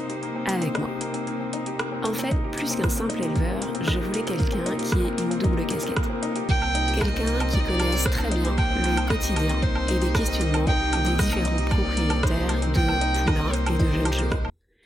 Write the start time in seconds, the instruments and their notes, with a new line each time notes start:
Already playing: sub bass C2, string quartet C3 A#3 D#4 C5, felt piano A#3 C4 D#4 G4
0.09 felt piano G4, closed hi-hat
0.23 felt piano A#3, closed hi-hat
0.36 felt piano C4
0.49 felt piano A#3, closed hi-hat
0.61 felt piano C4, closed hi-hat
0.75 felt piano D#4, cross-stick, closed hi-hat
0.88 felt piano G4
1.01 felt piano A#3, closed hi-hat
1.14 felt piano C4, closed hi-hat
1.27 felt piano A#3, closed hi-hat
1.40 felt piano C4
1.53 felt piano D#4, closed hi-hat
1.66 felt piano G4, closed hi-hat
1.79 felt piano A#3, cross-stick, closed hi-hat
1.92 felt piano C4
2.05 felt piano A#3, closed hi-hat
2.18 felt piano C4, closed hi-hat
2.24 string quartet A#4
2.31 felt piano D#4, kick, closed hi-hat
2.44 felt piano G4
2.58 felt piano A#3, closed hi-hat
2.71 felt piano C4, closed hi-hat
2.83 felt piano A#3, string quartet F4, kick, cross-stick, closed hi-hat
2.97 felt piano C4
3.09 felt piano D#4, closed hi-hat
3.23 felt piano G4, closed hi-hat
3.35 felt piano A#3, kick, closed hi-hat
3.48 felt piano C4
3.61 felt piano A#3, closed hi-hat
3.75 felt piano C4, closed hi-hat
3.87 felt piano D#4, kick, cross-stick, closed hi-hat
4.00 felt piano G4
4.13 felt piano A#3, closed hi-hat
4.27 felt piano C4, closed hi-hat
4.40 felt piano A#3, kick, closed hi-hat
4.53 felt piano C4
4.66 felt piano D#4, closed hi-hat
4.78 felt piano G4, closed hi-hat
4.92 felt piano A#3, kick, cross-stick, closed hi-hat
5.04 felt piano C4
5.17 felt piano A#3, closed hi-hat
5.30 felt piano C4, closed hi-hat
5.44 felt piano D#4, kick, closed hi-hat
5.57 felt piano G4
5.70 felt piano A#3, closed hi-hat
5.83 felt piano C4, closed hi-hat
5.96 felt piano A#3, kick, cross-stick, closed hi-hat
6.09 felt piano C4
6.23 felt piano D#4, closed hi-hat
6.36 felt piano G4, closed hi-hat
6.48 sub bass C2, string quartet C3, felt piano A#3, violin G5, kick, closed hi-hat
6.62 felt piano C4, low woodblock
6.75 felt piano D#4, closed hi-hat
6.88 string quartet D#4, felt piano G4, closed hi-hat
7.01 felt piano A#3, violin D#5, kick, cross-stick, closed hi-hat, low woodblock
7.11 felt piano C4, string quartet C5
7.27 felt piano A#3, closed hi-hat
7.40 felt piano C4, closed hi-hat, low woodblock
7.53 felt piano D#4, violin D5, kick, closed hi-hat
7.60 violin D#5
7.66 felt piano G4, violin D5
7.79 felt piano A#3, closed hi-hat, low woodblock
7.92 felt piano C4, closed hi-hat
8.05 felt piano A#3, violin C5, kick, cross-stick, closed hi-hat
8.18 felt piano C4, low woodblock
8.31 felt piano D#4, closed hi-hat
8.45 felt piano G4, closed hi-hat
8.58 felt piano A#3, violin G5, kick, closed hi-hat, low woodblock
8.71 felt piano C4
8.83 felt piano A#3, closed hi-hat
8.97 felt piano C4, closed hi-hat, low woodblock
9.10 felt piano D#4, violin D#5, kick, cross-stick, closed hi-hat
9.23 felt piano G4
9.36 felt piano A#3, closed hi-hat, low woodblock
9.49 felt piano C4, closed hi-hat
9.62 felt piano A#3, violin C5, kick, closed hi-hat
9.75 felt piano C4, low woodblock
9.88 felt piano D#4, closed hi-hat
10.02 felt piano G4, closed hi-hat
10.15 felt piano A#3, violin D#5, kick, cross-stick, closed hi-hat, low woodblock
10.28 felt piano C4
10.41 felt piano A#3, closed hi-hat
10.54 felt piano C4, closed hi-hat, low woodblock
10.67 felt piano D#4, violin G5, kick, closed hi-hat
10.80 felt piano G4
10.93 felt piano A#3, closed hi-hat, low woodblock
11.06 felt piano C4, closed hi-hat
11.13 string quartet A#4
11.19 felt piano A#3, violin D#5, kick, cross-stick, closed hi-hat
11.32 felt piano C4, low woodblock
11.45 felt piano D#4, closed hi-hat
11.58 felt piano G4, closed hi-hat
11.71 felt piano A#3, violin D5, kick, closed hi-hat, low woodblock
11.84 felt piano C4
11.97 felt piano A#3, closed hi-hat
12.10 felt piano C4, closed hi-hat, low woodblock
12.23 felt piano D#4, violin C5, kick, cross-stick, closed hi-hat
12.36 felt piano G4
12.49 felt piano A#3, closed hi-hat, low woodblock
12.62 felt piano C4, closed hi-hat
12.75 felt piano A#3, violin G5, kick, closed hi-hat
12.88 felt piano C4, low woodblock
13.01 felt piano D#4, closed hi-hat
13.14 felt piano G4, closed hi-hat
13.27 felt piano A#3, violin D#5, kick, cross-stick, closed hi-hat, low woodblock
13.40 felt piano C4
13.53 felt piano A#3, violin C5, closed hi-hat
13.66 felt piano C4, closed hi-hat, low woodblock
13.79 felt piano D#4, kick, closed hi-hat
13.93 felt piano G4
14.05 felt piano G4, closed hi-hat, low woodblock
14.18 felt piano A#3, closed hi-hat
14.31 felt piano D#5, kick, cross-stick, closed hi-hat
14.44 felt piano A#3, low woodblock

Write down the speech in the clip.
avec moi En fait, plus qu'un simple éleveur, je voulais quelqu'un qui ait une double casquette. Quelqu'un qui connaisse très bien le quotidien et les questionnements des différents propriétaires de poulains et de jeunes chevaux.